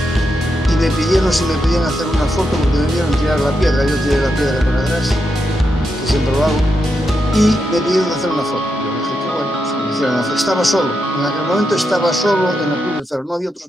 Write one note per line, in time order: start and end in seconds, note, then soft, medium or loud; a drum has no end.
0.00 0.12 E1 medium
0.00 0.64 E3 medium
0.00 1.90 G#3 medium
0.00 3.34 B3 medium
0.00 5.32 G#4 medium
0.00 3.34 G#5 medium
0.00 0.16 G#6 medium
0.15 0.62 E1 medium
0.15 1.15 D#4 medium
0.15 0.67 G#6 loud
0.15 kick loud
0.15 snare loud
0.41 0.91 B3 medium
0.41 closed hi-hat medium
0.65 1.11 G#1 medium
0.65 1.63 E3 medium
0.65 0.89 E6 medium
0.65 kick loud
0.90 1.40 B3 medium
0.90 1.42 D#6 medium
0.90 closed hi-hat medium
1.15 1.61 E1 medium
1.15 2.13 D#4 medium
1.15 kick loud
1.15 snare loud
1.40 2.39 B3 medium
1.40 1.66 C#6 medium
1.40 closed hi-hat medium
1.53 snare soft
1.64 1.87 B1 loud
1.64 2.62 E3 medium
1.64 1.90 D#6 medium
1.64 kick loud
1.89 3.88 G#3 medium
1.89 2.60 E6 medium
1.89 closed hi-hat medium
2.14 2.60 E1 medium
2.14 3.13 D#4 medium
2.14 kick loud
2.14 snare loud
2.39 2.89 B3 medium
2.39 closed hi-hat medium
2.52 snare medium
2.63 3.09 E1 loud
2.63 3.38 E3 medium
2.63 kick loud
2.89 4.37 B3 medium
2.89 closed hi-hat medium
3.12 3.36 F#1 medium
3.12 4.13 D#4 medium
3.12 3.63 D#6 medium
3.12 kick loud
3.12 snare loud
3.37 4.08 G#1 loud
3.37 3.62 G#2 medium
3.37 7.54 B3 medium
3.37 7.54 F#5 medium
3.37 closed hi-hat medium
3.62 4.86 G#2 medium
3.62 3.86 G#6 loud
3.62 kick loud
3.88 5.11 F#3 medium
3.88 4.13 G#6 medium
3.88 closed hi-hat medium
4.11 4.58 G#1 medium
4.11 5.09 D#4 medium
4.11 4.38 G#6 loud
4.11 kick loud
4.11 snare medium
4.11 clap medium
4.36 4.85 B3 medium
4.36 7.05 F#6 medium
4.36 clap medium
4.36 closed hi-hat medium
4.61 5.07 B1 loud
4.61 5.85 D#3 medium
4.61 kick loud
4.86 5.34 B3 medium
4.86 closed hi-hat loud
5.10 5.57 G#1 medium
5.10 6.09 D#4 medium
5.10 kick loud
5.10 snare loud
5.10 clap medium
5.36 6.33 B3 medium
5.36 7.56 A#4 medium
5.36 closed hi-hat loud
5.49 snare soft
5.60 5.83 D#2 loud
5.60 6.84 G#2 medium
5.60 kick loud
5.85 7.09 F#3 medium
5.85 closed hi-hat loud
6.09 6.56 G#1 medium
6.09 7.08 D#4 medium
6.09 kick loud
6.09 snare loud
6.09 clap loud
6.34 6.83 B3 medium
6.34 closed hi-hat medium
6.47 snare medium
6.59 7.05 G#1 loud
6.59 7.58 D#3 medium
6.59 kick loud
6.84 7.33 B3 medium
6.84 closed hi-hat medium
7.08 7.55 G#1 medium
7.08 7.58 D#4 medium
7.08 7.34 D#6 medium
7.08 kick loud
7.08 snare loud
7.08 clap loud
7.33 7.58 B3 medium
7.33 8.34 E6 medium
7.33 closed hi-hat medium
7.46 snare soft
7.58 7.83 C#3 loud
7.58 7.83 G#3 loud
7.58 7.84 C#4 loud
7.58 11.49 C#4 medium
7.58 7.84 E4 loud
7.58 11.49 G#4 medium
7.58 11.49 E5 medium
7.83 8.08 C#3 medium
7.83 8.08 G#3 medium
7.83 8.09 C#4 medium
7.83 8.10 E4 loud
8.08 8.31 C#3 medium
8.08 8.32 G#3 medium
8.08 8.33 C#4 loud
8.08 8.33 E4 medium
8.31 8.55 C#3 medium
8.31 8.55 G#3 medium
8.31 8.56 C#4 medium
8.31 8.57 E4 medium
8.31 8.54 C#6 medium
8.56 8.79 C#3 loud
8.56 8.80 G#3 medium
8.56 8.80 C#4 loud
8.56 8.81 E4 loud
8.56 9.02 C#6 medium
8.80 9.04 C#3 medium
8.80 9.04 G#3 medium
8.80 9.05 C#4 medium
8.80 9.05 E4 medium
9.03 9.28 C#3 medium
9.03 9.28 G#3 medium
9.03 9.29 C#4 loud
9.03 9.29 E4 medium
9.03 9.30 C#6 medium
9.29 9.52 C#3 medium
9.29 9.53 G#3 medium
9.29 9.53 C#4 loud
9.29 9.54 E4 medium
9.29 9.52 D#6 medium
9.53 9.76 C#3 loud
9.53 9.77 G#3 loud
9.53 9.77 C#4 loud
9.53 9.78 E4 loud
9.53 9.77 E6 loud
9.77 10.01 C#3 medium
9.77 10.02 G#3 loud
9.77 10.03 C#4 loud
9.77 10.03 E4 medium
9.77 10.05 E6 loud
10.02 10.26 C#3 medium
10.02 10.27 G#3 loud
10.02 10.27 C#4 loud
10.02 10.28 E4 medium
10.02 10.29 F#6 loud
10.27 10.50 C#3 medium
10.27 10.51 G#3 medium
10.27 10.52 C#4 medium
10.27 10.52 E4 medium
10.27 10.80 E6 loud
10.52 10.75 C#3 medium
10.52 10.76 G#3 loud
10.52 10.77 C#4 loud
10.52 10.77 E4 loud
10.76 11.01 C#3 medium
10.76 11.02 G#3 medium
10.76 11.02 C#4 loud
10.76 11.03 E4 loud
10.76 10.96 D#6 medium
10.97 11.03 D#6 medium
11.03 11.26 C#3 medium
11.03 11.26 G#3 loud
11.03 11.27 C#4 medium
11.03 11.27 E4 medium
11.03 11.46 C#6 medium
11.27 11.50 C#3 medium
11.27 11.51 G#3 loud
11.27 11.51 C#4 loud
11.27 11.51 E4 loud
11.45 11.52 E6 medium
11.51 11.76 B2 loud
11.51 11.75 D#3 loud
11.51 11.77 F#3 loud
11.51 11.78 B3 loud
11.51 13.00 D#4 medium
11.51 11.78 D#4 loud
11.51 13.00 B4 medium
11.51 13.00 F#5 medium
11.51 12.28 D#6 loud
11.76 12.00 B2 medium
11.76 12.01 D#3 medium
11.76 12.01 F#3 loud
11.76 12.02 B3 loud
11.76 12.02 D#4 medium
12.01 12.24 B2 medium
12.01 12.24 D#3 medium
12.01 12.25 F#3 medium
12.01 12.26 B3 loud
12.01 12.26 D#4 loud
12.25 12.48 B2 medium
12.25 12.49 D#3 medium
12.25 12.49 F#3 medium
12.25 12.50 B3 medium
12.25 12.50 D#4 medium
12.25 13.00 F#6 loud
12.49 12.74 B2 medium
12.49 12.74 D#3 loud
12.49 12.74 F#3 loud
12.49 12.75 B3 loud
12.49 12.75 D#4 loud
12.75 12.98 B2 medium
12.75 12.98 D#3 medium
12.75 12.99 F#3 medium
12.75 13.00 B3 loud
12.75 13.00 D#4 loud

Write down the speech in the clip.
y me pidieron si me podían hacer una foto porque me vieron tirar la piedra. Yo tiré la piedra para atrás, que siempre lo hago, y me pidieron hacer una foto. Yo dije que bueno, pues me hicieran una. Estaba solo, en aquel momento estaba solo en la Cruz del Ferro, no había otros